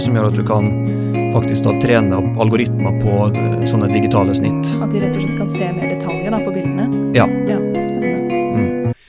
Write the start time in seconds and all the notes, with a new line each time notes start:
Already playing: A#3 C#4
0.04 A#2
0.32 G#3
0.60 C#4
0.87 G#3
1.14 F4
1.42 C#4
1.69 F4
1.97 C#4
2.25 A#2
2.52 G#3
2.79 C#4
3.07 G#3
3.34 F4
3.62 C#4
3.89 F4
4.17 C#4
4.44 D#3
4.72 A#3
5.00 B3
5.14 C#4
5.27 A#3
5.55 F#4
5.82 C#4
6.09 F#4
6.37 C#4
6.65 C#3
6.92 G#3
7.20 B3
7.47 G#3
7.75 F4
8.02 B3
8.30 F4
8.57 B3
8.84 A#2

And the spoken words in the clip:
som gjør at du kan faktisk da trene opp algoritmer på uh, sånne digitale snitt. At de rett og slett kan se mer detaljer da, på bildene? Ja. ja spennende. Mm.